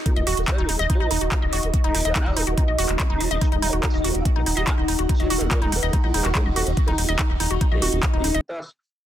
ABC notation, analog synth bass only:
X:1
M:4/4
L:1/16
Q:1/4=143
K:Ebm
V:1 name="Analog synth bass" clef=bass
z E,,, E,,, E,,, z E,,, E,,, E,,, z B,,, E,,, E,,, z E,,, E,,, E,,, | z E,,, E,,, E,,, z E,,, E,,, E,,, z B,,, E,,, E,,, z E,,, E,,, E,,, | z E,,, E,,, E,,, z E,,, E,,, E,,, z B,,, E,,, E,,, z E,,, E,,, E,,, | z E,,, E,,, E,,, z E,,, E,,, E,,, z B,,, E,,, E,,, z E,,, E,,, E,,, |
z E,,, E,,, E,,, z E,,, E,,, E,,, z B,,, E,,, E,,, z E,,, E,,, E,,, |]